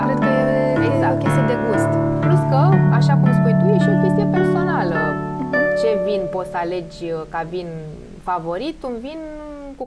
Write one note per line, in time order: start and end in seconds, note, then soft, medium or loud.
0.00 1.24 D2 medium
0.00 0.20 A3 soft
0.00 0.22 A4 soft
0.00 0.58 B4 soft
0.00 1.30 G5 soft
0.00 2.35 A5 medium
0.22 3.25 A3 soft
0.22 4.13 A4 soft
0.76 1.31 A2 soft
1.26 5.16 D2 soft
1.73 5.63 A2 soft
2.22 6.12 D3 soft
2.72 6.41 F#3 soft
3.26 6.59 A3 soft
3.81 6.98 D4 soft
4.36 7.53 F#4 soft
4.95 8.12 A4 soft
5.53 8.66 D5 soft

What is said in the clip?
Cred că e, că e Exact. o chestie de gust. Plus că, așa cum spui tu, e și o chestie personală. Mhm. Ce vin poți să alegi uh, ca vin favorit? Un vin cu